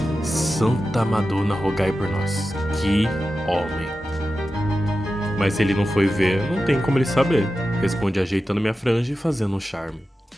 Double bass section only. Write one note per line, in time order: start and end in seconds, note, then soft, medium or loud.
0.00 0.43 D#2 medium
0.50 0.95 G1 medium
1.01 1.46 G1 medium
1.52 1.96 G1 medium
2.02 2.47 G1 medium
2.53 2.97 D#2 medium
3.03 3.47 D#2 medium
3.52 3.97 D#2 medium
4.04 4.48 D#2 medium
4.54 4.98 G#1 medium
5.05 5.49 G#1 medium
5.55 5.99 G#1 medium
6.06 6.50 G#1 medium
6.56 7.00 A#1 medium
7.06 7.50 A#1 medium
7.56 8.00 A#1 medium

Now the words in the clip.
Santa Madonna rogai por nós. Que homem. Mas se ele não foi ver, não tem como ele saber. Responde ajeitando minha franja e fazendo um charme.